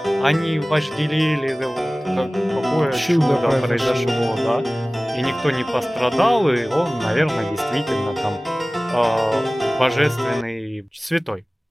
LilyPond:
<<
  \new Staff \with { instrumentName = "Harpsichord" } { \time 6/8 \key g \mixolydian \tempo 4. = 69 << { g'8 a'8 b'16 c''16 d''8 c''8 d''16 c''16 | d''4. e''8 fis''8 g''8 | \key f \major d''8 e''8 f''16 g''16 a''8 g''8 a''16 g''16 | f''4. g''4. |
f'8 g'8 a'16 bes'16 c''8 bes'8 c''16 bes'16 | a'16 d''16 c''16 bes'16 a'16 g'16 f'4. | } \\ { r2. | r2. | d'8 c'8 bes2 | c'16 d'16 c'16 bes16 a16 bes16 c'8. d'16 e'16 f'16 |
d'8 e'8 f'8 g'4. | r4. g'8. f'16 e'16 d'16 | } >> }
  \new Staff \with { instrumentName = "Harpsichord" } { \clef bass \time 6/8 \key g \mixolydian g,4. a,4. | d,8 fis,8 g,16 a,16 b,8 a,8 b,16 a,16 | \key f \major bes,8 c8 d8 c8 bes,8 a,8 | f,4. c4. |
f8 e8 d8 c8 d8 e8 | f8 d8 c8 a,8 bes,8 c8 | }
>>